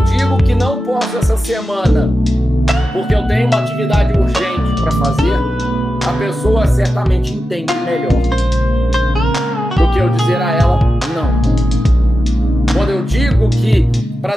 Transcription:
Already playing: F#2 F#3 A3 C#4 E4 A4 G#5
0.19 closed hi-hat
0.39 kick
0.60 closed hi-hat
1.02 clap, closed hi-hat
1.23 kick
1.45 open hi-hat
1.84 B1 B2 D3 A3 B3 D4, kick, closed hi-hat
1.88 A4
2.26 closed hi-hat
2.69 F#5, clap, closed hi-hat
3.10 B1, kick
3.32 B2
3.52 E5, closed hi-hat
3.93 B1, kick, closed hi-hat
4.14 B2, kick
4.35 D5, clap, closed hi-hat
4.57 B1
4.77 A1, closed hi-hat
4.91 closed hi-hat
5.05 closed hi-hat
5.17 B1 B2 B3 C#4 D4 B4, kick, closed hi-hat
5.22 G#4
5.60 closed hi-hat
6.02 clap, closed hi-hat
6.45 B1
6.65 B2, kick
6.85 closed hi-hat
7.06 kick
7.27 closed hi-hat
7.69 F4, clap, closed hi-hat
8.09 A#1 A#2 C#3 G#3 A#3 C4 C#4, kick, closed hi-hat
8.13 A#4
8.24 closed hi-hat
8.32 C5
8.38 closed hi-hat
8.52 closed hi-hat
8.93 C5, closed hi-hat
9.15 A#4
9.35 clap, closed hi-hat
9.58 G#4
9.71 F#4
9.77 A#1 G4, kick
9.98 A#2
10.19 G#4, closed hi-hat
10.60 G#2, kick, closed hi-hat
10.81 A#2, kick
11.02 clap, closed hi-hat
11.23 A#1
11.42 G#1 A#2 G#3 C4 C#4, closed hi-hat
11.47 D#4
11.58 closed hi-hat
11.71 closed hi-hat
11.85 A#1, kick, closed hi-hat
12.26 closed hi-hat
12.69 clap, closed hi-hat
13.10 A#1
13.31 A#2, kick
13.52 closed hi-hat
13.73 kick
13.94 closed hi-hat

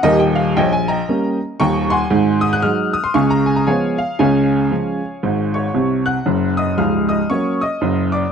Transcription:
0.03 D#1 D#2 G4 A#4 D#5
0.20 G5
0.35 F5
0.57 A#1 C#5 D#5 G5
0.73 G#5
0.88 D#5 G5 A#5
1.09 G3 A#3 C#4
1.60 D#1 D#2 G5 A#5 C#6
1.90 F#5 G#5 C6
2.10 G#1 G#2
2.41 D#6
2.53 F#6
2.62 F#3 G#3 D#4 F6
2.94 D#6
3.04 C6
3.14 C#2 C#3 F5 G#5 C#6
3.30 A#5
3.46 G#5
3.56 A#5
3.67 F3 G#3 B3 C#5 F5 G#5
3.98 F5
4.19 C#2 C#3 C#5 F5 G#5
4.71 F3 G#3 C#4
5.23 G#1 G#2
5.54 C#5 C#6
5.74 C2 C3
6.06 F#5 F#6
6.26 F#1 F#2
6.57 D#5 D#6
6.78 C#1 C#2 F5 F6
7.09 D#5 D#6
7.30 F#3 A#3 C#4 C#5 C#6
7.61 D#5 D#6
7.81 F#1 F#2
8.12 D5 D6

